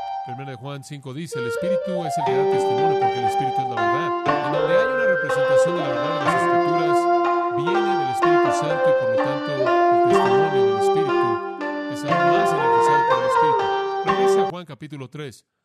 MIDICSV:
0, 0, Header, 1, 6, 480
1, 0, Start_track
1, 0, Tempo, 974026
1, 155, Time_signature, 2, 2, 24, 8
1, 1116, Tempo, 1001669
1, 3036, Tempo, 967742
1, 5436, Tempo, 991736
1, 7077, End_track
2, 0, Start_track
2, 0, Title_t, "Dizi"
2, 0, Program_c, 0, 73
2, 0, Note_on_c, 0, 79, 68
2, 159, Note_off_c, 0, 79, 0
2, 646, Note_on_c, 0, 70, 73
2, 773, Note_on_c, 0, 74, 60
2, 780, Note_off_c, 0, 70, 0
2, 797, Note_on_c, 0, 72, 65
2, 802, Note_off_c, 0, 74, 0
2, 882, Note_off_c, 0, 72, 0
2, 885, Note_on_c, 0, 74, 74
2, 965, Note_off_c, 0, 74, 0
2, 971, Note_on_c, 0, 79, 56
2, 1007, Note_on_c, 0, 77, 81
2, 1015, Note_off_c, 0, 79, 0
2, 1084, Note_on_c, 0, 82, 62
2, 1092, Note_off_c, 0, 77, 0
2, 1118, Note_on_c, 0, 79, 94
2, 1125, Note_off_c, 0, 82, 0
2, 1837, Note_off_c, 0, 79, 0
2, 1847, Note_on_c, 0, 77, 69
2, 2077, Note_off_c, 0, 77, 0
2, 2077, Note_on_c, 0, 77, 66
2, 2093, Note_on_c, 0, 74, 72
2, 2098, Note_off_c, 0, 77, 0
2, 2207, Note_on_c, 0, 72, 67
2, 2214, Note_off_c, 0, 74, 0
2, 2324, Note_off_c, 0, 72, 0
2, 2327, Note_on_c, 0, 72, 59
2, 2350, Note_on_c, 0, 70, 64
2, 2354, Note_off_c, 0, 72, 0
2, 2566, Note_on_c, 0, 72, 76
2, 2573, Note_off_c, 0, 70, 0
2, 2805, Note_on_c, 0, 77, 66
2, 2812, Note_off_c, 0, 72, 0
2, 2827, Note_on_c, 0, 74, 72
2, 2832, Note_off_c, 0, 77, 0
2, 3037, Note_on_c, 0, 79, 83
2, 3045, Note_off_c, 0, 74, 0
2, 3059, Note_on_c, 0, 77, 90
2, 3064, Note_off_c, 0, 79, 0
2, 3638, Note_off_c, 0, 77, 0
2, 3767, Note_on_c, 0, 79, 83
2, 4003, Note_off_c, 0, 79, 0
2, 4006, Note_on_c, 0, 77, 94
2, 4129, Note_on_c, 0, 74, 81
2, 4136, Note_off_c, 0, 77, 0
2, 4246, Note_off_c, 0, 74, 0
2, 4253, Note_on_c, 0, 72, 76
2, 4488, Note_on_c, 0, 74, 90
2, 4495, Note_off_c, 0, 72, 0
2, 4730, Note_on_c, 0, 77, 76
2, 4738, Note_off_c, 0, 74, 0
2, 4960, Note_off_c, 0, 77, 0
2, 4962, Note_on_c, 0, 79, 80
2, 4981, Note_on_c, 0, 82, 76
2, 4988, Note_off_c, 0, 79, 0
2, 5015, Note_on_c, 0, 79, 93
2, 5023, Note_off_c, 0, 82, 0
2, 5543, Note_off_c, 0, 79, 0
2, 5677, Note_on_c, 0, 74, 70
2, 5918, Note_on_c, 0, 77, 91
2, 5925, Note_off_c, 0, 74, 0
2, 6042, Note_on_c, 0, 79, 83
2, 6049, Note_off_c, 0, 77, 0
2, 6161, Note_on_c, 0, 82, 82
2, 6168, Note_off_c, 0, 79, 0
2, 6403, Note_on_c, 0, 86, 91
2, 6410, Note_off_c, 0, 82, 0
2, 6423, Note_on_c, 0, 84, 99
2, 6428, Note_off_c, 0, 86, 0
2, 6524, Note_on_c, 0, 82, 85
2, 6531, Note_off_c, 0, 84, 0
2, 6638, Note_on_c, 0, 79, 82
2, 6646, Note_off_c, 0, 82, 0
2, 6871, Note_off_c, 0, 79, 0
2, 6874, Note_on_c, 0, 79, 94
2, 7077, Note_off_c, 0, 79, 0
2, 7077, End_track
3, 0, Start_track
3, 0, Title_t, "Xiao"
3, 0, Program_c, 1, 77
3, 1836, Note_on_c, 1, 65, 56
3, 2077, Note_on_c, 1, 62, 66
3, 2084, Note_off_c, 1, 65, 0
3, 2203, Note_on_c, 1, 72, 76
3, 2210, Note_off_c, 1, 62, 0
3, 2228, Note_on_c, 1, 70, 71
3, 2235, Note_off_c, 1, 72, 0
3, 2264, Note_on_c, 1, 72, 83
3, 2271, Note_off_c, 1, 70, 0
3, 2553, Note_off_c, 1, 72, 0
3, 2555, Note_on_c, 1, 72, 69
3, 2753, Note_on_c, 1, 65, 57
3, 2760, Note_off_c, 1, 72, 0
3, 2804, Note_on_c, 1, 62, 59
3, 2811, Note_off_c, 1, 65, 0
3, 3043, Note_on_c, 1, 65, 64
3, 3050, Note_off_c, 1, 62, 0
3, 3068, Note_on_c, 1, 67, 61
3, 3076, Note_off_c, 1, 65, 0
3, 3105, Note_on_c, 1, 65, 76
3, 3112, Note_off_c, 1, 67, 0
3, 3875, Note_off_c, 1, 65, 0
3, 3997, Note_on_c, 1, 65, 78
3, 4118, Note_on_c, 1, 62, 73
3, 4125, Note_off_c, 1, 65, 0
3, 4225, Note_off_c, 1, 62, 0
3, 4227, Note_on_c, 1, 72, 76
3, 4457, Note_off_c, 1, 72, 0
3, 4469, Note_on_c, 1, 62, 62
3, 4665, Note_off_c, 1, 62, 0
3, 4678, Note_on_c, 1, 67, 49
3, 4709, Note_on_c, 1, 65, 67
3, 4716, Note_off_c, 1, 67, 0
3, 4949, Note_on_c, 1, 67, 73
3, 4956, Note_off_c, 1, 65, 0
3, 5017, Note_off_c, 1, 67, 0
3, 5019, Note_on_c, 1, 67, 75
3, 5418, Note_on_c, 1, 65, 64
3, 5426, Note_off_c, 1, 67, 0
3, 5542, Note_off_c, 1, 65, 0
3, 5664, Note_on_c, 1, 62, 60
3, 5923, Note_on_c, 1, 65, 73
3, 5930, Note_off_c, 1, 62, 0
3, 6035, Note_on_c, 1, 67, 67
3, 6042, Note_off_c, 1, 65, 0
3, 6148, Note_on_c, 1, 70, 70
3, 6155, Note_off_c, 1, 67, 0
3, 6389, Note_on_c, 1, 72, 73
3, 6396, Note_off_c, 1, 70, 0
3, 6423, Note_on_c, 1, 70, 65
3, 6430, Note_off_c, 1, 72, 0
3, 6451, Note_on_c, 1, 72, 68
3, 6458, Note_off_c, 1, 70, 0
3, 6504, Note_on_c, 1, 70, 68
3, 6511, Note_off_c, 1, 72, 0
3, 6625, Note_on_c, 1, 67, 58
3, 6632, Note_off_c, 1, 70, 0
3, 6855, Note_off_c, 1, 67, 0
3, 6858, Note_on_c, 1, 67, 69
3, 7077, Note_off_c, 1, 67, 0
3, 7077, End_track
4, 0, Start_track
4, 0, Title_t, "Pipa"
4, 0, Program_c, 2, 105
4, 1837, Note_on_c, 2, 65, 55
4, 2064, Note_off_c, 2, 65, 0
4, 2082, Note_on_c, 2, 62, 64
4, 2195, Note_off_c, 2, 62, 0
4, 2204, Note_on_c, 2, 60, 55
4, 2546, Note_off_c, 2, 60, 0
4, 2568, Note_on_c, 2, 60, 59
4, 2598, Note_off_c, 2, 60, 0
4, 2604, Note_on_c, 2, 60, 39
4, 2635, Note_off_c, 2, 60, 0
4, 2641, Note_on_c, 2, 60, 44
4, 2672, Note_off_c, 2, 60, 0
4, 2677, Note_on_c, 2, 60, 40
4, 2708, Note_off_c, 2, 60, 0
4, 2723, Note_on_c, 2, 60, 39
4, 2748, Note_off_c, 2, 60, 0
4, 2753, Note_on_c, 2, 60, 35
4, 2782, Note_off_c, 2, 60, 0
4, 2790, Note_on_c, 2, 60, 42
4, 2818, Note_off_c, 2, 60, 0
4, 2830, Note_on_c, 2, 60, 33
4, 2851, Note_off_c, 2, 60, 0
4, 2856, Note_on_c, 2, 60, 38
4, 2882, Note_off_c, 2, 60, 0
4, 2888, Note_on_c, 2, 60, 37
4, 2919, Note_off_c, 2, 60, 0
4, 2925, Note_on_c, 2, 60, 35
4, 2950, Note_off_c, 2, 60, 0
4, 2955, Note_on_c, 2, 60, 36
4, 2988, Note_off_c, 2, 60, 0
4, 3005, Note_on_c, 2, 67, 47
4, 3031, Note_off_c, 2, 67, 0
4, 3033, Note_on_c, 2, 65, 66
4, 3499, Note_off_c, 2, 65, 0
4, 3519, Note_on_c, 2, 65, 65
4, 3714, Note_off_c, 2, 65, 0
4, 3728, Note_on_c, 2, 70, 52
4, 3763, Note_off_c, 2, 70, 0
4, 3767, Note_on_c, 2, 67, 67
4, 3990, Note_off_c, 2, 67, 0
4, 4003, Note_on_c, 2, 65, 76
4, 4115, Note_off_c, 2, 65, 0
4, 4118, Note_on_c, 2, 62, 62
4, 4232, Note_off_c, 2, 62, 0
4, 4241, Note_on_c, 2, 60, 64
4, 4465, Note_off_c, 2, 60, 0
4, 4478, Note_on_c, 2, 62, 67
4, 4700, Note_off_c, 2, 62, 0
4, 4718, Note_on_c, 2, 65, 64
4, 4937, Note_off_c, 2, 65, 0
4, 4956, Note_on_c, 2, 67, 78
4, 5006, Note_off_c, 2, 67, 0
4, 5011, Note_on_c, 2, 67, 77
4, 5401, Note_off_c, 2, 67, 0
4, 5425, Note_on_c, 2, 65, 65
4, 5537, Note_off_c, 2, 65, 0
4, 5677, Note_on_c, 2, 62, 54
4, 5901, Note_off_c, 2, 62, 0
4, 5919, Note_on_c, 2, 65, 72
4, 5952, Note_off_c, 2, 65, 0
4, 5962, Note_on_c, 2, 65, 51
4, 5992, Note_off_c, 2, 65, 0
4, 5999, Note_on_c, 2, 65, 59
4, 6028, Note_off_c, 2, 65, 0
4, 6035, Note_on_c, 2, 65, 48
4, 6064, Note_off_c, 2, 65, 0
4, 6071, Note_on_c, 2, 65, 42
4, 6101, Note_off_c, 2, 65, 0
4, 6116, Note_on_c, 2, 65, 39
4, 6140, Note_off_c, 2, 65, 0
4, 6146, Note_on_c, 2, 65, 44
4, 6168, Note_off_c, 2, 65, 0
4, 6174, Note_on_c, 2, 65, 38
4, 6206, Note_off_c, 2, 65, 0
4, 6217, Note_on_c, 2, 65, 43
4, 6239, Note_off_c, 2, 65, 0
4, 6245, Note_on_c, 2, 65, 42
4, 6277, Note_off_c, 2, 65, 0
4, 6285, Note_on_c, 2, 65, 53
4, 6314, Note_off_c, 2, 65, 0
4, 6320, Note_on_c, 2, 65, 53
4, 6351, Note_off_c, 2, 65, 0
4, 6400, Note_on_c, 2, 72, 69
4, 6511, Note_off_c, 2, 72, 0
4, 6521, Note_on_c, 2, 70, 65
4, 6631, Note_off_c, 2, 70, 0
4, 6637, Note_on_c, 2, 67, 74
4, 6860, Note_off_c, 2, 67, 0
4, 6874, Note_on_c, 2, 67, 71
4, 7077, Note_off_c, 2, 67, 0
4, 7077, End_track
5, 0, Start_track
5, 0, Title_t, "Guzheng"
5, 0, Program_c, 3, 107
5, 1115, Note_on_c, 3, 55, 56
5, 1239, Note_on_c, 3, 62, 38
5, 1362, Note_on_c, 3, 67, 40
5, 1475, Note_on_c, 3, 70, 37
5, 1596, Note_on_c, 3, 74, 37
5, 2070, Note_on_c, 3, 50, 54
5, 2205, Note_off_c, 3, 62, 0
5, 2329, Note_off_c, 3, 67, 0
5, 2446, Note_off_c, 3, 70, 0
5, 2564, Note_off_c, 3, 55, 0
5, 2566, Note_off_c, 3, 74, 0
5, 3028, Note_on_c, 3, 53, 54
5, 3515, Note_off_c, 3, 50, 0
5, 4478, Note_off_c, 3, 53, 0
5, 4935, Note_on_c, 3, 55, 58
5, 5906, Note_on_c, 3, 53, 54
5, 6389, Note_off_c, 3, 55, 0
5, 6871, Note_on_c, 3, 55, 55
5, 7077, Note_off_c, 3, 53, 0
5, 7077, Note_off_c, 3, 55, 0
5, 7077, End_track
6, 0, Start_track
6, 0, Title_t, "Drums"
6, 2084, Note_on_c, 9, 76, 50
6, 2132, Note_off_c, 9, 76, 0
6, 2566, Note_on_c, 9, 76, 37
6, 2566, Note_on_c, 9, 77, 32
6, 2614, Note_off_c, 9, 76, 0
6, 2614, Note_off_c, 9, 77, 0
6, 3040, Note_on_c, 9, 76, 53
6, 3089, Note_off_c, 9, 76, 0
6, 3525, Note_on_c, 9, 76, 31
6, 3525, Note_on_c, 9, 77, 36
6, 3575, Note_off_c, 9, 76, 0
6, 3575, Note_off_c, 9, 77, 0
6, 4008, Note_on_c, 9, 76, 54
6, 4057, Note_off_c, 9, 76, 0
6, 4488, Note_on_c, 9, 76, 38
6, 4488, Note_on_c, 9, 77, 34
6, 4538, Note_off_c, 9, 76, 0
6, 4538, Note_off_c, 9, 77, 0
6, 4962, Note_on_c, 9, 76, 52
6, 5012, Note_off_c, 9, 76, 0
6, 5923, Note_on_c, 9, 76, 50
6, 5971, Note_off_c, 9, 76, 0
6, 6406, Note_on_c, 9, 76, 33
6, 6406, Note_on_c, 9, 77, 30
6, 6455, Note_off_c, 9, 76, 0
6, 6455, Note_off_c, 9, 77, 0
6, 6878, Note_on_c, 9, 76, 54
6, 6926, Note_off_c, 9, 76, 0
6, 7077, End_track
0, 0, End_of_file